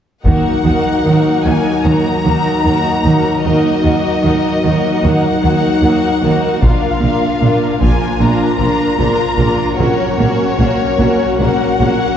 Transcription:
0.24 D#2 D#3 F#3 A#3 D#4 F#4 A#4 F#5, taiko
0.64 D#2 D#3 A#3 D#4 F#4 A#4
1.05 D#2 D#3 A#3 D#4 F#4 A#4
1.44 D#2 D#3 A#3 D#4 F#4 A#4 G#5
1.83 D#2 D#3 A#3 D#4 F#4 A#4 A#5
2.24 D#2 D#3 A#3 D#4 F#4 A#4
2.64 D#2 D#3 A#3 D#4 F#4 A#4
3.04 D#2 D#3 A#3 D#4 F#4 A#4
3.42 D#2 D#3 F#3 A#3 D#4 F#4 A#4 D#5
3.82 D#2 D#3 A#3 D#4 F#4 A#4
4.22 D#2 D#3 A#3 D#4 F#4 A#4
4.62 D#2 D#3 A#3 D#4 F#4 A#4
5.02 D#2 D#3 A#3 D#4 F#4 A#4 F#5
5.42 D#2 D#3 A#3 D#4 F#4 A#4
5.82 D#2 D#3 A#3 D#4 F#4 A#4
6.22 D#2 D#3 A#3 D#4 F#4 A#4
6.61 A#1 A#2 F3 A#3 D4 F4 A#4 F5, taiko
7.00 A#1 A#2 A#3 D4 F4 A#4
7.40 A#1 A#2 A#3 D4 F4 A#4
7.80 A#1 A#2 A#3 D4 F4 A#4 G#5, taiko
8.20 A#1 A#2 A#3 D4 F4 A#4 A#5
8.60 A#1 A#2 A#3 D4 F4 A#4
8.99 A#1 A#2 A#3 D4 F4 A#4
9.39 A#1 A#2 A#3 D4 F4 A#4
9.78 A#1 A#2 F#3 A#3 C#4 F#4 A#4 C#5
10.18 A#1 A#2 A#3 C#4 F#4 A#4
10.58 A#1 A#2 A#3 C#4 F#4 A#4
10.98 A#1 A#2 A#3 C#4 F#4 A#4
11.39 A#1 A#2 A#3 C#4 F#4 A#4 F#5
11.78 A#1 A#2 A#3 C#4 F#4 A#4

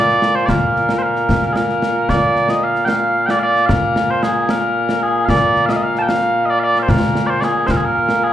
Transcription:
Already playing: A#2 A#3 D5
0.09 snare
0.22 snare
0.35 C5
0.46 A#4 D5, concert bass drum, snare
0.76 snare
0.89 snare
0.99 C5
1.03 A#4
1.16 snare
1.29 concert bass drum, snare
1.42 snare
1.53 G#4 A#4, snare
1.69 snare
1.82 snare
2.09 D5, concert bass drum, snare
2.36 snare
2.49 D#5, snare
2.64 F5
2.75 snare
2.85 F5 G5, snare
3.26 D5 G5, snare
3.39 D5 F5
3.56 snare
3.66 A#4 F5, concert bass drum, snare
3.96 snare
4.11 C5
4.23 G#4, snare
4.49 A#4, snare
4.89 snare
5.03 G#4
5.25 D5 F5, concert bass drum, snare
5.56 snare
5.66 D#5 F5, snare
5.73 D#5 F5
5.83 F5
5.95 A5, snare
6.02 G5
6.09 F5, snare
6.45 D#5
6.50 D5
6.59 F5
6.64 D5
6.75 F5, snare
6.82 C5
6.88 A#4, concert bass drum, snare
7.15 snare
7.27 C5 D5
7.41 G#4 D5, snare
7.67 C5, concert bass drum, snare
7.71 A#4
7.76 G#4
7.85 A#4
8.09 snare
8.24 G#4

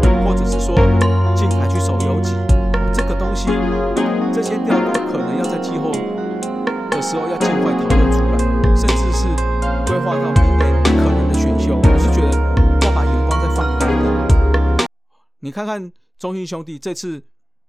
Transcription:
Already playing: C#3 B3 F4 A#4
0.03 F#1 F#3 A#3 C#4 F4 A#4, kick, closed hi-hat
0.28 F4
0.52 C#4, closed hi-hat
0.76 F#2 F#3 A#3 C#4 F4 A#4, kick, cross-stick
1.01 C#4 C6, cross-stick, closed hi-hat
1.26 F4
1.51 C#4, closed hi-hat
1.75 F4, closed hi-hat
2.00 F#3, closed hi-hat
2.25 F4
2.49 F#1 C#4, kick, closed hi-hat
2.74 A#4, cross-stick
2.99 C#4, cross-stick, closed hi-hat
3.24 F4
3.47 F#3 A#3 C#4 F4 G#4, closed hi-hat
3.72 F4
3.96 F#3 G#3 A#3 C4 D#4 G#4, closed hi-hat
4.21 F#4
4.46 C4, closed hi-hat
4.70 F#3 A#3 C4 D#4 F4 A#4
4.94 C4, cross-stick, closed hi-hat
5.20 F#4
5.44 C4, closed hi-hat
5.69 F#4
5.93 G#3, closed hi-hat
6.18 F#4
6.42 C4, closed hi-hat
6.67 A#4, cross-stick
6.92 C4 G#5, cross-stick, closed hi-hat
7.16 F#4
7.40 F#3 A#3 C4 D#4 G#4, closed hi-hat
7.66 F#4
7.89 A#1 F3 A#3 C4 C#4 G#4 C5, kick, closed hi-hat
8.15 G#4
8.39 C5, closed hi-hat
8.64 A#1 G#4, kick, cross-stick
8.88 C5 A#5, snare, closed hi-hat
9.13 G#4
9.38 C5, closed hi-hat
9.62 C#4 C5 F5, closed hi-hat
9.87 C#3 A#3 C5, closed hi-hat
10.11 G#4 C#5
10.36 D2 F4 C5 G#5, kick, closed hi-hat
10.61 F4 G#4 A#4, cross-stick
10.85 D3 F#3 A3 C4 D4 E4, snare, closed hi-hat
11.10 C4
11.34 E4, closed hi-hat
11.59 F#3
11.83 C#2 C#3 F3 B3 C#4 D#4 A#4, kick, closed hi-hat
12.08 F4
12.32 A#4, closed hi-hat
12.57 C#2 F4, kick, cross-stick
12.81 A#4, snare, closed hi-hat
13.07 F4
13.31 A#4 C#6, closed hi-hat
13.56 B3, closed hi-hat
13.61 F6
13.80 C#3 F3 B3 C#4 D#4 G4 A#4, closed hi-hat
13.88 G#4
14.05 F4
14.29 C#2 A#4, kick, closed hi-hat
14.54 F4, cross-stick
14.79 A#4, snare, closed hi-hat

